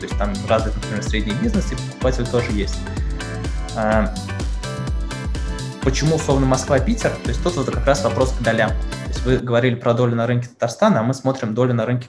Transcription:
Already playing: F#4 C6
0.01 closed hi-hat
0.10 G1 G3 B3 D4 F#4 G4 B4 D5 F#5 B5, kick, closed hi-hat
0.25 closed hi-hat
0.35 G2, muted clean electric guitar stroke, open hi-hat
0.48 G2 F#4 G4 B4 E5, closed hi-hat
0.59 G1, kick, snare, closed hi-hat
0.72 closed hi-hat
0.81 C3 G3 C4 D4 E4 A4 C5 D5 A5, open hi-hat
0.96 C3, closed hi-hat
1.06 C2, kick, closed hi-hat
1.20 closed hi-hat
1.30 C3 E4 A4 C5 D5, cross-stick, open hi-hat
1.44 kick, closed hi-hat
1.54 C2 E4 A4 C5 D5, kick, snare, closed hi-hat
1.68 closed hi-hat
1.78 C3, open hi-hat
1.91 closed hi-hat
2.01 F2 G3 C4 F4 G4 A4 E5 A5, kick, closed hi-hat
2.15 closed hi-hat
2.25 F1, muted clean electric guitar stroke, cross-stick, open hi-hat
2.38 F1 F4 G4 A4 E5, open hi-hat
2.49 F2, kick, cross-stick, snare, closed hi-hat
2.63 kick, closed hi-hat
2.73 F1, muted clean electric guitar stroke, open hi-hat
2.86 F1, muted clean electric guitar stroke, cross-stick, closed hi-hat
2.96 D2 F#3 C4 D4 E4 F#4 A4 C6, kick, closed hi-hat
3.10 closed hi-hat
3.20 A1 E4 F#4 C5 D5, open hi-hat
3.34 closed hi-hat
3.44 D2 E4 F#4 C5 D5, kick, snare, closed hi-hat
3.58 closed hi-hat
3.69 A1, open hi-hat
3.82 closed hi-hat
3.91 G3 B3 D4 F#4 G4 B4 D5 F#5 B5, kick, closed hi-hat, tambourine
4.06 closed hi-hat, tambourine
4.16 G2, muted clean electric guitar stroke, open hi-hat, tambourine, high conga
4.29 G2 F#4 G4 B4 D5, closed hi-hat, tambourine
4.40 G1, kick, snare, closed hi-hat, tambourine
4.53 closed hi-hat
4.63 C3 G3 C4 D4 E4 A4 C5 D5 A5, open hi-hat, tambourine
4.77 C3, closed hi-hat, tambourine, high conga
4.87 C2, kick, closed hi-hat, tambourine
5.01 closed hi-hat
5.11 C3 E4 A4 C5 D5, cross-stick, open hi-hat, tambourine
5.24 kick, closed hi-hat, tambourine
5.35 C2 E4 A4 C5 D5, kick, snare, closed hi-hat, tambourine
5.48 closed hi-hat, tambourine, high conga
5.59 C3, open hi-hat, tambourine
5.72 closed hi-hat, tambourine
5.82 F2 G3 C4 F4 G4 A4 E5, kick, closed hi-hat, tambourine
5.96 closed hi-hat, tambourine
6.06 F1, muted clean electric guitar stroke, open hi-hat, tambourine, high conga
6.20 F1 F4 G4 A4 B4, closed hi-hat, tambourine
6.30 F2, kick, cross-stick, snare, closed hi-hat, tambourine
6.44 closed hi-hat
6.54 F1, muted clean electric guitar stroke, open hi-hat, tambourine
6.67 F1, muted clean electric guitar stroke, cross-stick, closed hi-hat, tambourine, high conga
6.77 D2 F#3 C4 D4 E4 F#4 A4 C6, kick, closed hi-hat, tambourine
6.91 closed hi-hat
7.01 A1 E4 F#4 C5 D5, open hi-hat, tambourine
7.15 muted fingered electric bass stroke, closed hi-hat, tambourine
7.25 D2 E4 F#4 C5 D5, kick, snare, closed hi-hat, tambourine
7.38 closed hi-hat, tambourine, high conga
7.49 A1, open hi-hat, tambourine
7.63 closed hi-hat, tambourine
7.72 G1 G3 B3 D4 F#4 G4 B4 D5 F#5 B5, kick, closed hi-hat, tambourine
7.86 closed hi-hat, tambourine
7.96 G2, muted clean electric guitar stroke, open hi-hat, tambourine, high conga
8.10 G2 F#4 G4 B4 D5, closed hi-hat, tambourine
8.21 G1, kick, snare, closed hi-hat, tambourine
8.35 closed hi-hat
8.44 C3 G3 C4 D4 E4 A4 C5 D5 A5, open hi-hat, tambourine
8.58 C3, closed hi-hat, tambourine, high conga
8.68 C2, kick, closed hi-hat, tambourine
8.82 closed hi-hat
8.92 C3 E4 A4 C5 E5, cross-stick, open hi-hat, tambourine
9.05 kick, closed hi-hat, tambourine
9.16 C2 E4 A4 C5 D5, kick, snare, closed hi-hat, tambourine
9.29 closed hi-hat, tambourine, high conga

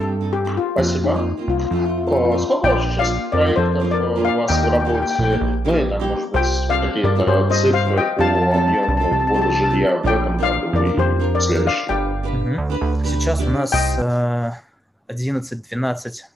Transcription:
Already playing: G2 A4
0.00 C4 D#4 G4
0.21 C4 D#4 A4
0.33 G4
0.45 C4 D#4 G4
0.57 F4
0.78 F2 A#3 C4 F4
1.04 D#4
1.14 A#3 C4 F4
1.37 A#3 C4 F4
1.48 C2 F4
1.58 F4
1.65 F4
1.71 F2 A3 C4 F4
1.81 A3 F4
1.85 C4 F4
1.89 F4
1.98 F4
2.04 A3 C4 F4
2.08 F4
2.18 F4
2.25 F4
2.30 A3 C4 F4
2.63 A#1 A#3 D4 F4 D5 G5
2.99 A#3 D4 F4 D5 F5
3.32 F2 A#4 D5
3.46 A#3 D4 F4
3.56 F2 A4 C5
3.80 A#3 D4 F4
3.91 A#4 D5
4.16 A#3 D4 F4
4.25 D5 F5
4.48 D#2 A#3 D#4 G4 D#5 G5
4.56 G5
4.63 G5
4.72 G5
4.80 G5
4.85 A#3 D#4 G4 G5
4.95 G5
5.02 G5
5.11 G5
5.15 A#1 G5
5.24 G5
5.30 A#3 D#4 G4
5.41 A#1
5.65 A#3 D#4 G4
6.00 A#3 D#4 G4
6.34 C2 C4 F4 G4 C5 G5
6.69 C4 F4 A4 D5 F5
7.04 G2 A#4 D5
7.15 C4 F4 A4
7.27 G2 G4 C5
7.49 C4 F4 A4 C5 D#5
7.74 C5 F5
7.85 C4 F4 G4
7.98 D#5 G5
8.19 F2 C4 F4 A4 F5 A5
8.28 A5
8.35 A5
8.42 A5
8.51 C4 F4 A4 A5
8.58 A5
8.68 A5
8.74 A5
8.83 A5
8.88 C2 A5
8.97 C4 F4 A5
9.02 A4 A5
9.11 C2 A5
9.20 A5
9.27 A5
9.34 C4 F4 G4 A5
9.42 A5
9.50 A5
9.55 A5
9.64 A5
9.70 C4 F4 A4
10.03 A#1 D4 F4 A#4 D5
10.07 G5
10.39 D4 F4 A#4
10.43 D5 F5
10.73 F2 A#4 D5
10.85 D4 F4 A#4
10.97 F2 G4 C5
11.20 D4 F4 A#4
11.35 A#4 D5
11.55 D4 F4 A#4
11.67 D5 F5
11.88 G1 D4 G4 B4 D5 G5
12.23 D4 G4 B4
12.58 D2
12.70 D4 G4 B4
12.81 D2
13.04 D4 G4 B4
13.39 D4 G4 D5
13.72 C2 D#4 G4 C5 D#5 G5

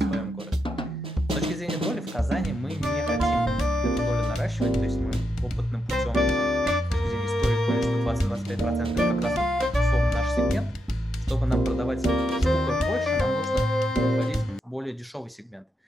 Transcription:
0.01 high tom
0.13 high tom
0.39 snare
0.52 kick, hi-hat pedal
0.65 mid tom
0.78 mid tom
1.04 snare
1.17 kick
1.29 snare, hi-hat pedal
1.42 snare
1.68 snare
1.81 snare
1.94 high tom
2.07 snare, hi-hat pedal
2.19 kick
2.31 high tom
2.44 G2, ride
2.69 snare
2.81 D#2 D4, hi-hat pedal, ride
2.85 D5
3.07 A#3 D4 D#4 A4 D5 F5, ride
3.20 D2 F4 F5, ride
3.33 A#1
3.46 G1 C4 C5
3.58 C2 D4 D5, hi-hat pedal, ride
3.83 G3 C4 F4 A#4 D5
3.96 A#1 D4 D5, ride
4.22 snare
4.35 A1, hi-hat pedal, ride
4.60 G3 C4 F4 A#4 D5, snare
4.74 G1, ride
4.99 kick
5.11 A1, snare, hi-hat pedal, ride
5.37 kick, ride
5.51 A#1, ride
5.89 C2 C4 C5, hi-hat pedal, ride
6.14 G3 C4 D4 F4 A#4 D5, ride
6.27 D2, ride
6.66 F2 D4 D5, hi-hat pedal, ride
6.91 A#3 A#4, kick, ride
7.05 G2
7.43 A2, hi-hat pedal, ride
7.68 G3 C4 F4 A#4 D5
7.82 A#2, ride
8.07 kick
8.20 G2, hi-hat pedal, ride
8.34 snare
8.45 snare, ride
8.59 D#2 A#3 D#4 A4 D5 F5, ride
8.84 snare
8.96 D2 F3 A#3 D4 D#4 A4 C5 D5, hi-hat pedal, ride
9.22 D4 D5, snare, ride
9.36 C2 F4 F5, ride
9.60 C4 C5, snare, ride
9.73 A#1 D4 D5, hi-hat pedal
9.99 kick
10.12 C2 D4 D5, ride
10.37 G3 C4 F4 A#4 D5
10.49 G1, hi-hat pedal, ride
10.74 muted upright bass stroke, ride
10.88 A1, ride
11.14 ride
11.27 A#1, hi-hat pedal
11.51 G3 C4 F4 A#4 C5, ride
11.66 C2, ride
12.03 D2 G3 A#3 C4 F4 A#4 D5, hi-hat pedal, ride
12.09 A#4
12.17 snare
12.29 A#3 A#4, snare, ride
12.41 D#2 C4, ride
12.46 C5
12.68 D4 D5
12.80 F2 D#4 D#5, hi-hat pedal, ride
13.06 D4 D5
13.19 G2 C4 C5, ride
13.44 ride
13.57 A2, hi-hat pedal, ride
13.82 ride
13.95 A#2 G3 C4 F4 A#4 D5, ride
14.20 snare
14.34 A2, hi-hat pedal, ride
14.48 G2

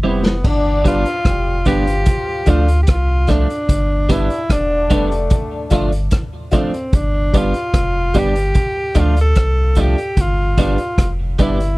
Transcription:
0.03 F1 G3 B3 C4 E4 G4 C5
0.25 G4 C5, snare
0.44 G1 D3 D4, kick, crash
0.84 G1 G3 B3 D4 F4 G4 B4, kick, closed hi-hat
1.05 F3 F4, closed hi-hat
1.24 F1 G3 G4, kick, cross-stick, closed hi-hat
1.65 G1 F3 G3 B3 D4 F4 G4 B4, kick, closed hi-hat
1.87 closed hi-hat
2.06 kick, closed hi-hat
2.46 D2 F3 A3 D4 F4 A4 D5, kick, closed hi-hat
2.68 closed hi-hat
2.83 G4
2.87 C2 F4, kick, cross-stick, closed hi-hat
3.27 F3 A3 D4 F4 A4 D5, kick, cross-stick, closed hi-hat
3.50 muted clean electric guitar stroke, closed hi-hat
3.69 G1, kick, closed hi-hat
4.08 G1 D3 G3 B3 D4 E4 G4 B4 D5, kick, closed hi-hat
4.30 closed hi-hat
4.49 E1 D3 D4, kick, cross-stick, closed hi-hat
4.90 F1 G3 A3 B3 D4 G4 B4 D5, kick, closed hi-hat
5.12 muted clean electric guitar stroke, closed hi-hat
5.30 kick, closed hi-hat
5.70 G1 F3 A3 D4 F4 A4 D5, kick, closed hi-hat
5.92 closed hi-hat
6.11 kick, cross-stick, closed hi-hat
6.51 F3 A3 D4 F4 A4 D5, kick, closed hi-hat
6.55 C4
6.74 muted clean electric guitar stroke, closed hi-hat
6.93 G1 D4, kick, closed hi-hat
7.33 G1 G3 B3 D4 G4 B4 D5, kick, closed hi-hat
7.37 F4
7.54 closed hi-hat
7.74 F1, kick, cross-stick, closed hi-hat
8.14 G1 G3 B3 D4 G4 B4 D5, kick, closed hi-hat
8.19 G4
8.35 closed hi-hat
8.54 kick, closed hi-hat
8.94 D2 F3 A3 D4 F4 A4 D5, kick, closed hi-hat
9.00 F4
9.17 closed hi-hat
9.21 A4
9.35 C2, kick, cross-stick, closed hi-hat
9.75 F3 A3 D4 F4 A4 D5, kick, closed hi-hat
9.81 G4
9.98 muted clean electric guitar stroke, closed hi-hat
10.17 G1, kick, closed hi-hat
10.21 F4
10.57 G1 G3 B3 D4 G4 B4 D5, kick, closed hi-hat
10.62 F4
10.78 closed hi-hat
10.98 F1, kick, cross-stick, closed hi-hat
11.38 G1 G3 B3 D4 E4 G4 B4 D5, kick, closed hi-hat
11.60 closed hi-hat

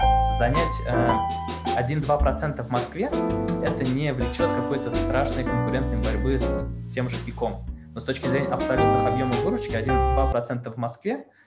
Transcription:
0.00 A1 C5 G5, brush sweep
0.54 C6, snare, hi-hat pedal
0.92 G3 B3 C4 E4
1.09 E2 G5 B5, brush sweep
1.29 snare
1.48 snare
1.65 G5, snare, hi-hat pedal
2.01 C#2, snare
2.19 D2, brush sweep
2.75 snare, hi-hat pedal
3.11 F3 A3 B3 E4, muted upright bass stroke, snare
3.29 G1, floor tom
3.48 high tom
3.66 floor tom
3.84 snare, hi-hat pedal
4.20 B3, kick, crash
4.39 G1 B3 D4, brush sweep
4.92 F#1 E4, snare, hi-hat pedal
5.30 snare
5.46 B1 B3 D4, brush sweep
6.03 snare, hi-hat pedal
6.40 F3 G#3 C4 C#4, snare
6.58 A#1, brush sweep
7.12 snare, hi-hat pedal
7.67 D#2, brush sweep
8.23 F3 G3 C4 C#4, snare, hi-hat pedal
8.59 D#2 D#4, snare
8.76 G#1 G3 A#3 C4 D#4 G4, brush sweep
9.31 G#4, snare, hi-hat pedal
9.69 G1, snare
9.86 C2 C4 G4, brush sweep

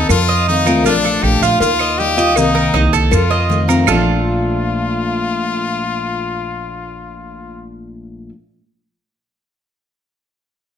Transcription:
Already playing: A4
0.09 F2 F4, muted steel-string acoustic guitar stroke, cowbell, claves, maracas
0.28 D#5, cowbell, maracas
0.47 D#3 A3 C4 D#4 F4, cowbell, maracas
0.66 D#3 A3 C4 F4 A#4, cowbell, claves, maracas
0.84 A#1 F3 A3 D4 F4, cowbell, maracas
1.05 A4, maracas
1.22 A#1 F3 A3 D4 F4 G4, cowbell, claves, maracas
1.41 A#1 F4 F5, maracas
1.60 D#2 F4, muted steel-string acoustic guitar stroke, cowbell, maracas
1.79 D#5, claves, maracas
1.98 D#3 G3 D#4 F4 G4, cowbell, maracas
2.17 G3 D#4 F4 D#5, cowbell, maracas
2.36 C2 C3 D#3 A#3 C4 D#4 G4, cowbell, claves, maracas
2.55 A#4, maracas
2.73 C2 D#3 A#3 C4 D#4 G4, cowbell, maracas
2.93 C2 A4, maracas
3.11 F2 F4, muted steel-string acoustic guitar stroke, cowbell, claves, maracas
3.31 D#5, cowbell, maracas
3.49 D#3 A3 C4 F4, cowbell, maracas
3.68 D#3 A3 C4 F4 A#4, cowbell, claves, maracas
3.86 A#1 A#2 F3 A3 D4 F4 A4, low bongo, claves, maracas

